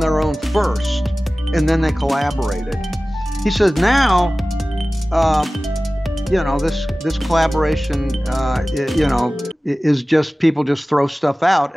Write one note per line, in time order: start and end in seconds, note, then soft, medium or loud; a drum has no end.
0.00 0.30 G1 loud
0.00 0.09 G3 medium
0.00 0.19 E5 loud
0.00 closed hi-hat medium
0.22 0.42 D5 medium
0.22 kick loud
0.34 closed hi-hat medium
0.43 2.07 B1 loud
0.43 0.51 D4 medium
0.43 1.28 D5 loud
0.43 snare loud
0.43 closed hi-hat medium
0.55 0.61 G3 medium
0.55 claves medium
0.64 closed hi-hat medium
0.76 0.82 D4 medium
0.76 closed hi-hat medium
0.80 claves soft
0.85 0.92 B3 loud
0.85 closed hi-hat medium
0.96 1.02 G3 medium
1.06 kick loud
1.17 closed hi-hat medium
1.26 1.68 B4 medium
1.26 kick loud
1.26 closed hi-hat medium
1.38 1.44 D4 medium
1.38 claves soft
1.47 1.55 G3 medium
1.47 claves medium
1.59 closed hi-hat soft
1.68 1.76 D4 medium
1.68 closed hi-hat medium
1.80 1.86 B3 loud
1.89 1.97 G3 medium
1.89 kick loud
1.89 closed hi-hat soft
2.01 claves medium
2.10 snare loud
2.10 closed hi-hat medium
2.21 kick loud
2.21 claves medium
2.31 2.53 A1 loud
2.31 2.35 C#4 medium
2.31 2.53 D5 medium
2.31 closed hi-hat medium
2.31 claves medium
2.42 2.48 A3 medium
2.42 closed hi-hat soft
2.44 closed hi-hat soft
2.48 2.90 D1 medium
2.48 closed hi-hat soft
2.51 2.74 F#5 loud
2.51 closed hi-hat medium
2.55 closed hi-hat soft
2.58 closed hi-hat soft
2.63 2.69 G4 medium
2.72 2.83 F#3 medium
2.72 3.13 G5 loud
2.72 kick loud
2.72 closed hi-hat soft
2.84 2.90 G3 medium
2.84 closed hi-hat medium
2.84 claves medium
2.93 3.63 F1 loud
2.93 kick loud
2.93 closed hi-hat medium
3.14 3.53 A5 loud
3.26 3.32 D4 medium
3.26 closed hi-hat soft
3.28 closed hi-hat soft
3.32 closed hi-hat soft
3.35 3.43 G3 medium
3.35 closed hi-hat medium
3.39 closed hi-hat soft
3.42 closed hi-hat soft
3.56 3.63 D4 medium
3.56 kick loud
3.67 3.73 G4 medium
3.67 closed hi-hat soft
3.76 5.40 A1 loud
3.76 3.84 G3 medium
3.76 4.20 F5 loud
3.76 snare loud
3.76 closed hi-hat medium
3.88 claves soft
3.91 claves soft
3.93 claves soft
3.95 closed hi-hat medium
3.95 claves medium
3.97 claves medium
4.00 claves medium
4.03 claves medium
4.06 closed hi-hat medium
4.06 claves medium
4.18 4.26 D4 medium
4.18 4.40 E5 medium
4.18 closed hi-hat medium
4.30 4.36 G3 medium
4.39 4.81 F5 medium
4.39 kick loud
4.51 4.57 D4 medium
4.51 closed hi-hat soft
4.60 4.67 G4 medium
4.60 kick loud
4.60 closed hi-hat medium
4.71 4.78 G3 medium
4.71 claves soft
4.78 claves soft
4.81 claves medium
4.85 claves soft
4.92 closed hi-hat soft
4.95 closed hi-hat soft
4.97 closed hi-hat soft
4.99 closed hi-hat soft
5.01 closed hi-hat medium
5.13 5.19 D4 medium
5.22 5.30 G3 medium
5.22 kick loud
5.34 closed hi-hat soft
5.34 claves soft
5.40 5.51 D4 medium
5.40 snare loud
5.40 closed hi-hat medium
5.40 claves soft
5.47 claves soft
5.55 5.61 G4 medium
5.55 kick loud
5.55 claves medium
5.64 6.23 G1 loud
5.64 5.72 G3 medium
5.64 6.07 E5 loud
5.64 closed hi-hat medium
5.64 claves medium
5.76 closed hi-hat soft
5.85 closed hi-hat medium
6.06 6.13 D4 medium
6.06 6.28 D5 loud
6.06 kick loud
6.17 6.23 G3 medium
6.17 closed hi-hat soft
6.17 claves medium
6.26 6.97 F1 loud
6.26 6.70 C5 loud
6.26 kick loud
6.26 closed hi-hat medium
6.38 6.44 D4 medium
6.47 6.55 G4 medium
6.59 6.65 G3 medium
6.59 closed hi-hat soft
6.68 7.09 D5 loud
6.68 closed hi-hat medium
6.89 kick loud
7.01 7.07 D4 medium
7.01 closed hi-hat medium
7.10 8.73 A1 medium
7.10 7.17 G3 medium
7.10 9.14 C5 loud
7.10 closed hi-hat medium
7.21 snare loud
7.21 claves medium
7.31 7.38 D4 medium
7.31 closed hi-hat medium
7.42 7.48 G4 medium
7.42 closed hi-hat medium
7.42 claves medium
7.51 7.59 G3 medium
7.51 closed hi-hat medium
7.72 kick loud
7.84 closed hi-hat medium
7.93 8.01 D4 medium
7.93 kick loud
7.93 closed hi-hat medium
8.05 8.11 G3 medium
8.10 closed hi-hat soft
8.14 claves medium
8.26 8.32 D4 medium
8.26 closed hi-hat soft
8.32 8.42 G4 medium
8.32 closed hi-hat soft
8.35 closed hi-hat medium
8.39 closed hi-hat soft
8.46 8.52 G3 medium
8.56 kick loud
8.56 closed hi-hat soft
8.67 closed hi-hat medium
8.67 claves medium
8.77 closed hi-hat medium
8.88 8.94 D4 medium
8.88 kick loud
8.88 snare loud
8.88 claves soft
8.91 kick medium
8.91 claves soft
8.94 9.18 G1 loud
8.94 9.08 G3 loud
8.94 closed hi-hat medium
8.94 claves medium
8.97 kick medium
8.97 claves medium
9.01 claves medium
9.04 claves medium
9.09 closed hi-hat medium
9.18 9.29 G4 medium
9.18 9.52 A4 medium
9.18 closed hi-hat medium
9.30 9.33 F3 medium
9.39 9.44 G4 medium
9.39 closed hi-hat medium
9.45 closed hi-hat medium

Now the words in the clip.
their own first, and then they collaborated. He says now, uh, you know, this this collaboration, uh, you know, is just people just throw stuff out,